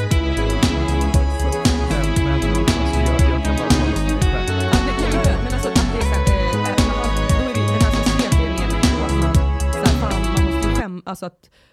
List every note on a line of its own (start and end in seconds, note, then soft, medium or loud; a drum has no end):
0.00 4.18 G#4 medium
0.00 4.18 B5 medium
0.11 0.32 C#2 loud
0.11 1.04 E4 loud
0.11 6.23 C#5 medium
0.11 4.18 G#5 medium
0.11 kick loud
0.11 closed hi-hat medium
0.37 0.57 G#1 medium
0.37 0.72 E3 medium
0.37 0.72 B3 medium
0.37 0.73 C#4 medium
0.37 0.72 G#4 loud
0.37 closed hi-hat medium
0.50 closed hi-hat medium
0.63 0.83 C#2 medium
0.63 kick loud
0.63 snare loud
0.63 closed hi-hat medium
0.75 1.11 E3 loud
0.75 1.11 B3 medium
0.75 1.11 C#4 medium
0.75 1.11 G#4 loud
0.88 1.09 C#2 medium
0.88 open hi-hat medium
1.01 closed hi-hat medium
1.14 1.35 C#2 medium
1.14 1.22 E3 loud
1.14 1.22 B3 medium
1.14 1.22 C#4 medium
1.14 1.22 C#5 loud
1.14 kick loud
1.14 closed hi-hat medium
1.39 1.50 C#2 medium
1.39 closed hi-hat medium
1.52 1.75 E3 loud
1.52 1.75 B3 medium
1.52 1.75 C#4 medium
1.52 1.75 G#4 loud
1.52 closed hi-hat medium
1.65 1.86 C#2 loud
1.65 kick loud
1.65 snare loud
1.65 closed hi-hat medium
1.78 1.90 E3 medium
1.78 1.90 B3 medium
1.78 1.90 C#4 medium
1.78 1.90 G#4 loud
1.91 2.11 G#1 medium
1.91 2.57 E4 loud
1.91 2.58 E4 medium
1.91 open hi-hat medium
2.04 closed hi-hat medium
2.16 2.37 C#2 loud
2.16 kick loud
2.16 closed hi-hat medium
2.42 2.63 G#1 medium
2.42 2.78 E3 loud
2.42 2.78 B3 medium
2.42 2.78 C#4 medium
2.42 2.78 G#4 loud
2.42 closed hi-hat medium
2.55 closed hi-hat medium
2.68 2.88 C#2 medium
2.68 3.34 E4 loud
2.68 kick loud
2.68 snare loud
2.68 closed hi-hat medium
2.81 3.16 E3 medium
2.81 3.16 B3 medium
2.81 3.16 C#4 medium
2.81 3.16 G#4 loud
2.93 3.14 C#2 loud
2.93 open hi-hat medium
3.06 closed hi-hat medium
3.19 3.40 C#2 medium
3.19 3.27 E3 loud
3.19 3.27 B3 medium
3.19 3.27 C#4 medium
3.19 3.27 C#5 loud
3.19 kick loud
3.19 closed hi-hat medium
3.45 3.55 C#2 medium
3.45 4.11 D#4 loud
3.45 closed hi-hat medium
3.57 3.80 E3 loud
3.57 3.80 B3 medium
3.57 3.80 C#4 medium
3.57 3.80 G#4 loud
3.57 closed hi-hat medium
3.70 3.91 C#2 loud
3.70 kick loud
3.70 snare loud
3.70 closed hi-hat medium
3.83 3.95 E3 loud
3.83 3.95 B3 medium
3.83 3.95 C#4 medium
3.83 3.95 G#4 loud
3.96 4.17 G#1 medium
3.96 open hi-hat medium
4.09 closed hi-hat medium
4.22 4.42 F#1 loud
4.22 5.14 F#4 loud
4.22 6.25 A4 medium
4.22 6.25 F#5 medium
4.22 6.25 C#6 medium
4.22 kick loud
4.22 closed hi-hat medium
4.47 4.68 F#2 medium
4.47 4.83 F#3 medium
4.47 4.83 A3 medium
4.47 4.83 C#4 medium
4.47 4.83 A4 loud
4.47 closed hi-hat medium
4.60 closed hi-hat medium
4.73 4.94 F#1 medium
4.73 kick loud
4.73 snare loud
4.73 closed hi-hat medium
4.86 5.21 F#3 loud
4.86 5.21 A3 medium
4.86 5.21 C#4 medium
4.86 5.21 A4 loud
4.99 5.19 F#1 loud
4.99 open hi-hat medium
5.12 closed hi-hat medium
5.24 5.45 F#1 medium
5.24 5.32 F#3 loud
5.24 5.32 A3 medium
5.24 5.32 C#4 medium
5.24 5.32 C#5 loud
5.24 kick loud
5.24 closed hi-hat medium
5.50 5.60 F#1 medium
5.50 closed hi-hat medium
5.63 5.85 F#3 loud
5.63 5.85 A3 medium
5.63 5.85 C#4 loud
5.63 5.85 A4 loud
5.63 closed hi-hat medium
5.76 5.96 F#1 loud
5.76 kick loud
5.76 snare loud
5.76 closed hi-hat medium
5.88 6.01 F#3 medium
5.88 6.01 A3 medium
5.88 6.01 C#4 medium
5.88 6.01 A4 loud
6.01 6.22 C#2 medium
6.01 6.68 B4 medium
6.01 6.68 B4 loud
6.01 open hi-hat medium
6.14 closed hi-hat medium
6.27 6.47 G#1 loud
6.27 10.82 G#4 medium
6.27 8.30 D#5 medium
6.27 10.82 B5 medium
6.27 8.30 D#6 medium
6.27 kick loud
6.27 closed hi-hat loud
6.53 6.73 G#2 medium
6.53 6.88 G#3 medium
6.53 6.88 B3 medium
6.53 6.88 D#4 medium
6.53 6.88 B4 loud
6.53 closed hi-hat medium
6.65 closed hi-hat medium
6.78 6.99 G#1 medium
6.78 7.45 C#5 loud
6.78 kick loud
6.78 snare loud
6.78 closed hi-hat loud
6.91 7.26 G#3 loud
6.91 7.26 B3 medium
6.91 7.26 D#4 medium
6.91 7.26 B4 loud
7.04 7.24 G#1 loud
7.04 open hi-hat medium
7.17 closed hi-hat medium
7.29 7.40 G#1 loud
7.29 7.37 G#3 loud
7.29 7.37 B3 medium
7.29 7.37 D#4 medium
7.29 7.37 D#5 loud
7.29 kick loud
7.29 closed hi-hat medium
7.55 7.76 G#2 medium
7.55 8.22 C#5 medium
7.55 8.22 C#5 loud
7.55 closed hi-hat medium
7.68 7.75 G#3 medium
7.68 7.75 B3 medium
7.68 7.75 D#4 medium
7.68 7.75 C#5 loud
7.68 closed hi-hat medium
7.81 8.01 G#1 loud
7.81 kick loud
7.81 snare medium
7.81 closed hi-hat medium
7.94 8.01 G#3 medium
7.94 8.01 B3 medium
7.94 8.01 D#4 medium
7.94 8.01 C#5 medium
7.94 snare medium
8.06 8.17 G#1 medium
8.06 snare medium
8.06 open hi-hat medium
8.19 snare medium
8.19 closed hi-hat medium
8.32 8.53 C#2 loud
8.32 9.24 E4 loud
8.32 10.82 C#5 medium
8.32 10.82 E6 medium
8.32 kick loud
8.32 closed hi-hat loud
8.58 8.78 G#1 medium
8.58 8.93 E3 loud
8.58 8.93 B3 medium
8.58 8.93 C#4 medium
8.58 8.93 G#4 loud
8.58 closed hi-hat medium
8.70 closed hi-hat medium
8.83 9.04 C#2 medium
8.83 kick loud
8.83 snare loud
8.83 closed hi-hat loud
8.96 9.31 E3 loud
8.96 9.32 B3 medium
8.96 9.32 C#4 medium
8.96 9.31 G#4 loud
9.09 9.29 C#2 loud
9.09 open hi-hat medium
9.22 closed hi-hat medium
9.35 9.55 C#2 medium
9.35 9.42 E3 loud
9.35 9.42 B3 medium
9.35 9.42 C#4 medium
9.35 9.42 C#5 loud
9.35 kick loud
9.35 closed hi-hat loud
9.60 9.70 C#2 medium
9.60 closed hi-hat medium
9.73 9.96 E3 loud
9.73 9.96 B3 medium
9.73 9.96 C#4 medium
9.73 9.96 G#4 loud
9.73 closed hi-hat medium
9.86 10.06 C#2 loud
9.86 kick loud
9.86 snare loud
9.86 closed hi-hat loud
9.99 10.11 E3 medium
9.99 10.11 B3 medium
9.99 10.11 C#4 medium
9.99 10.11 G#4 loud
10.11 10.32 G#1 medium
10.11 10.78 E4 medium
10.11 10.78 E4 loud
10.11 open hi-hat medium
10.24 closed hi-hat medium
10.37 10.58 C#2 medium
10.37 kick loud
10.37 closed hi-hat loud
10.63 10.82 G#1 medium
10.63 10.82 E3 loud
10.63 10.82 B3 medium
10.63 10.82 C#4 medium
10.63 10.82 G#4 loud
10.63 closed hi-hat medium
10.75 closed hi-hat medium